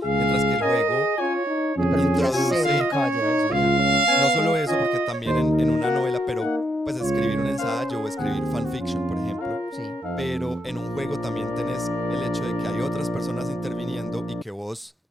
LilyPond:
<<
  \new Staff \with { instrumentName = "Trumpet" } { \time 3/4 \key des \major \tempo 4 = 102 r4 aes''4 aes''4 | r4 aes''4 aes''4 | r4 aes''4 aes''4 | r4 ges''4 ges''4 |
r4 f''4 ges''4 | r4 f''4 f''4 | d''2.~ | d''2. | }
  \new Staff \with { instrumentName = "Trumpet" } { \time 3/4 \key des \major f''4 ees''4 des''4 | aes'8. c''16 des''16 ees''16 f''16 ees''16 des''4 | f''2 ees''8. des''16 | c''8 bes'4. r4 |
des''4 c''8 aes'16 bes'16 aes'8. ges'16 | f'4 bes'4 a'4 | bes'2.~ | bes'2. | }
  \new Staff \with { instrumentName = "French horn" } { \time 3/4 \key des \major aes'4 bes'8 aes'8 f'8 ees'8 | des'4 f'4 des'8 ees'8 | f'8 des'8 ces'8 aes8 f'8 r8 | ees'4 ges'4 ees'4 |
f'8 des'4. c'4 | des'8 ees'8 f'8 des'8 c'8 r8 | d'2.~ | d'2. | }
  \new Staff \with { instrumentName = "Trombone" } { \time 3/4 \key des \major r4 des'4 des'4 | r4 des'4 des'4 | r4 des'4 des'4 | r4 bes4 bes4 |
r4 bes4 c'4 | r4 des'4 ees'4 | f2.~ | f2. | }
  \new Staff \with { instrumentName = "Tuba" } { \clef bass \time 3/4 \key des \major des,4 r2 | f,4 r2 | des,4 r2 | ees,4 r2 |
des,4 r4 ees,4 | f,4 r4 f,4 | bes,,2.~ | bes,,2. | }
>>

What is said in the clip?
Mientras Sí. que el juego, Me permitía Introduce- ser un caballero del zodiaco. no solo eso, porque también en, en una novela, pero pues escribir un ensayo o escribir fanfiction, por ejemplo, Sí. pero en un juego también tenés el hecho de que hay otras personas interviniendo y que vos